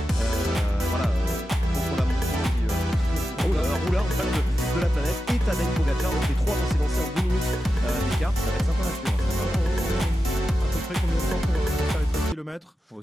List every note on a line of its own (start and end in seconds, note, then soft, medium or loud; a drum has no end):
0.09 0.42 E2 loud
0.09 0.42 G3 loud
0.09 0.42 B3 medium
0.09 0.42 E4 medium
0.09 0.42 G4 medium
0.09 0.42 B4 loud
0.09 kick loud
0.09 closed hi-hat medium
0.09 crash medium
0.21 cross-stick medium
0.21 closed hi-hat soft
0.33 cross-stick medium
0.33 open hi-hat loud
0.45 0.78 E2 loud
0.45 0.60 G3 medium
0.45 0.60 B3 medium
0.45 0.60 E4 medium
0.45 0.60 G4 medium
0.45 0.60 A4 loud
0.45 closed hi-hat medium
0.56 kick loud
0.56 clap loud
0.56 closed hi-hat medium
0.68 closed hi-hat soft
0.80 1.01 E2 medium
0.80 1.01 G3 medium
0.80 1.01 B3 medium
0.80 1.01 E4 medium
0.80 1.01 G4 medium
0.80 1.01 B4 medium
0.80 open hi-hat loud
0.92 closed hi-hat medium
1.04 1.34 E2 loud
1.04 1.36 G3 medium
1.04 1.36 B3 medium
1.04 1.36 E4 medium
1.04 1.36 G4 medium
1.04 1.36 E5 medium
1.04 kick loud
1.04 closed hi-hat medium
1.16 closed hi-hat soft
1.27 open hi-hat loud
1.39 closed hi-hat medium
1.51 kick loud
1.51 clap loud
1.51 closed hi-hat medium
1.63 1.96 E2 medium
1.63 1.95 G3 medium
1.63 1.95 B3 medium
1.63 1.95 E4 medium
1.63 1.95 G4 medium
1.63 1.95 E5 medium
1.63 cross-stick medium
1.63 closed hi-hat soft
1.75 open hi-hat loud
1.86 closed hi-hat medium
1.98 2.31 E2 loud
1.98 2.31 G3 loud
1.98 2.31 B3 medium
1.98 2.31 E4 medium
1.98 2.31 G4 medium
1.98 2.31 B4 loud
1.98 kick loud
1.98 closed hi-hat medium
2.10 cross-stick medium
2.10 closed hi-hat soft
2.22 cross-stick medium
2.22 open hi-hat loud
2.34 2.67 E2 medium
2.34 2.49 G3 medium
2.34 2.49 B3 medium
2.34 2.49 E4 medium
2.34 2.49 G4 medium
2.34 2.49 A4 loud
2.34 closed hi-hat medium
2.45 kick loud
2.45 clap loud
2.45 closed hi-hat medium
2.57 closed hi-hat soft
2.69 2.90 E2 medium
2.69 2.90 G3 medium
2.69 2.90 B3 medium
2.69 2.90 E4 medium
2.69 2.90 G4 medium
2.69 2.90 B4 medium
2.69 open hi-hat loud
2.81 closed hi-hat medium
2.93 3.23 E2 loud
2.93 3.25 G3 medium
2.93 3.25 B3 medium
2.93 3.25 E4 medium
2.93 3.25 G4 medium
2.93 3.25 E5 medium
2.93 kick loud
2.93 closed hi-hat medium
3.05 closed hi-hat soft
3.16 open hi-hat loud
3.28 closed hi-hat medium
3.40 kick loud
3.40 clap loud
3.40 closed hi-hat medium
3.52 3.85 E2 loud
3.52 3.84 G3 medium
3.52 3.84 B3 medium
3.52 3.84 E4 medium
3.52 3.84 G4 medium
3.52 3.84 E5 medium
3.52 closed hi-hat soft
3.64 open hi-hat loud
3.75 cross-stick medium
3.75 closed hi-hat medium
3.87 4.20 B1 loud
3.87 4.20 F#3 loud
3.87 4.20 B3 medium
3.87 4.20 D#4 medium
3.87 4.20 F#4 medium
3.87 4.20 B4 loud
3.87 kick loud
3.87 closed hi-hat medium
3.99 cross-stick medium
3.99 closed hi-hat soft
4.11 cross-stick medium
4.11 open hi-hat loud
4.23 4.56 B1 loud
4.23 4.38 F#3 medium
4.23 4.38 B3 medium
4.23 4.38 D#4 medium
4.23 4.38 F#4 medium
4.23 4.38 A4 loud
4.23 closed hi-hat soft
4.34 kick loud
4.34 clap loud
4.34 closed hi-hat medium
4.46 closed hi-hat soft
4.58 4.79 B1 medium
4.58 4.79 F#3 medium
4.58 4.79 B3 medium
4.58 4.79 D#4 medium
4.58 4.79 F#4 medium
4.58 4.79 B4 medium
4.58 open hi-hat loud
4.70 closed hi-hat medium
4.82 5.12 B1 loud
4.82 5.14 F#3 medium
4.82 5.14 B3 medium
4.82 5.14 D#4 medium
4.82 5.14 F#4 medium
4.82 5.14 B4 medium
4.82 kick loud
4.82 closed hi-hat medium
4.94 closed hi-hat soft
5.05 open hi-hat loud
5.17 closed hi-hat medium
5.29 kick loud
5.29 clap loud
5.29 closed hi-hat medium
5.41 5.74 B1 loud
5.41 5.73 F#3 medium
5.41 5.73 B3 medium
5.41 5.73 D#4 medium
5.41 5.73 F#4 medium
5.41 5.73 B4 medium
5.41 cross-stick medium
5.41 closed hi-hat soft
5.53 open hi-hat loud
5.64 closed hi-hat medium
5.76 6.09 F#3 loud
5.76 6.09 B3 medium
5.76 6.09 D#4 medium
5.76 6.09 F#4 medium
5.76 6.09 B4 loud
5.76 kick loud
5.76 closed hi-hat medium
5.88 cross-stick medium
5.88 closed hi-hat soft
6.00 cross-stick medium
6.00 open hi-hat loud
6.12 6.45 B1 loud
6.12 6.27 F#3 medium
6.12 6.27 B3 medium
6.12 6.27 D#4 medium
6.12 6.27 F#4 medium
6.12 6.27 A4 loud
6.12 closed hi-hat medium
6.23 kick loud
6.23 clap loud
6.23 closed hi-hat medium
6.35 closed hi-hat soft
6.47 6.68 B1 medium
6.47 6.68 F#3 medium
6.47 6.68 B3 medium
6.47 6.68 D#4 medium
6.47 6.68 F#4 medium
6.47 6.68 B4 medium
6.47 open hi-hat loud
6.59 closed hi-hat soft
6.71 7.03 F#3 medium
6.71 7.03 B3 medium
6.71 7.03 D#4 medium
6.71 7.03 F#4 medium
6.71 7.03 B4 medium
6.71 kick loud
6.71 closed hi-hat medium
6.82 closed hi-hat soft
6.94 open hi-hat loud
7.06 closed hi-hat medium
7.18 kick loud
7.18 clap loud
7.18 closed hi-hat medium
7.30 7.63 B1 loud
7.30 7.54 F#3 loud
7.30 7.54 B3 medium
7.30 7.54 D#4 medium
7.30 7.54 F#4 loud
7.30 7.54 B4 loud
7.30 closed hi-hat soft
7.41 open hi-hat loud
7.53 cross-stick medium
7.53 closed hi-hat soft
7.65 7.98 F#1 loud
7.65 7.98 F#3 loud
7.65 7.98 A3 medium
7.65 7.98 C4 medium
7.65 7.98 F#4 medium
7.65 7.98 A4 loud
7.65 kick loud
7.65 closed hi-hat medium
7.65 ride medium
7.77 cross-stick medium
7.77 closed hi-hat soft
7.89 cross-stick medium
7.89 open hi-hat loud
8.01 8.34 F#1 loud
8.01 8.16 F#3 medium
8.01 8.16 A3 medium
8.01 8.16 C4 medium
8.01 8.16 F#4 medium
8.01 8.16 A4 loud
8.01 closed hi-hat medium
8.12 kick loud
8.12 clap loud
8.12 closed hi-hat medium
8.12 ride medium
8.24 closed hi-hat soft
8.36 8.57 F#1 medium
8.36 8.57 F#3 medium
8.36 8.57 A3 medium
8.36 8.57 C4 medium
8.36 8.57 F#4 medium
8.36 8.57 A4 medium
8.36 open hi-hat loud
8.48 closed hi-hat medium
8.60 8.90 F#1 loud
8.60 8.92 F#3 medium
8.60 8.92 A3 medium
8.60 8.92 C4 medium
8.60 8.92 F#4 medium
8.60 8.92 C5 medium
8.60 kick loud
8.60 closed hi-hat medium
8.60 ride medium
8.71 closed hi-hat soft
8.83 open hi-hat loud
8.95 closed hi-hat medium
9.07 kick loud
9.07 clap loud
9.07 closed hi-hat medium
9.07 ride medium
9.19 9.52 F#1 loud
9.19 9.51 F#3 medium
9.19 9.51 A3 medium
9.19 9.51 C4 medium
9.19 9.51 F#4 medium
9.19 9.51 C5 medium
9.19 cross-stick medium
9.19 closed hi-hat soft
9.30 open hi-hat loud
9.42 closed hi-hat soft
9.54 9.87 F#3 loud
9.54 9.87 A3 medium
9.54 9.87 C4 medium
9.54 9.87 F#4 medium
9.54 9.87 A4 loud
9.54 kick loud
9.54 closed hi-hat medium
9.54 ride medium
9.66 cross-stick medium
9.66 closed hi-hat soft
9.78 cross-stick medium
9.78 open hi-hat loud
9.90 10.23 F#1 loud
9.90 10.05 F#3 loud
9.90 10.05 A3 medium
9.90 10.05 C4 medium
9.90 10.05 F#4 medium
9.90 10.05 A4 loud
9.90 closed hi-hat medium
10.01 kick loud
10.01 clap loud
10.01 closed hi-hat medium
10.01 ride medium
10.13 closed hi-hat soft
10.25 10.46 F#1 medium
10.25 10.46 F#3 medium
10.25 10.46 A3 medium
10.25 10.46 C4 medium
10.25 10.46 F#4 medium
10.25 10.46 A4 medium
10.25 open hi-hat loud
10.37 closed hi-hat medium
10.49 10.81 F#3 medium
10.49 10.81 A3 medium
10.49 10.81 C4 medium
10.49 10.81 F#4 medium
10.49 10.81 C5 medium
10.49 kick loud
10.49 closed hi-hat medium
10.49 ride medium
10.60 closed hi-hat soft
10.72 open hi-hat loud
10.84 closed hi-hat medium
10.96 kick loud
10.96 clap loud
10.96 closed hi-hat medium
10.96 ride medium
11.08 11.41 F#1 loud
11.08 11.40 F#3 medium
11.08 11.40 A3 medium
11.08 11.40 C4 medium
11.08 11.40 F#4 medium
11.08 11.40 C5 medium
11.08 closed hi-hat soft
11.19 open hi-hat loud
11.31 cross-stick medium
11.31 closed hi-hat medium
11.43 11.76 F#3 loud
11.43 11.76 A3 medium
11.43 11.76 D4 medium
11.43 11.76 F#4 medium
11.43 11.76 A4 loud
11.43 kick loud
11.43 closed hi-hat medium
11.43 ride medium
11.55 cross-stick medium
11.55 closed hi-hat soft
11.67 cross-stick medium
11.67 open hi-hat loud
11.79 12.12 D2 loud
11.79 11.94 F#3 loud
11.79 11.94 A3 medium
11.79 11.94 D4 medium
11.79 11.94 F#4 medium
11.79 11.94 A4 loud
11.79 closed hi-hat medium
11.90 kick loud
11.90 clap loud
11.90 closed hi-hat medium
11.90 ride medium
12.02 closed hi-hat soft
12.14 12.32 D2 medium
12.14 12.32 F#3 medium
12.14 12.32 A3 medium
12.14 12.32 D4 medium
12.14 12.32 F#4 medium
12.14 12.32 A4 medium
12.14 open hi-hat loud
12.26 closed hi-hat medium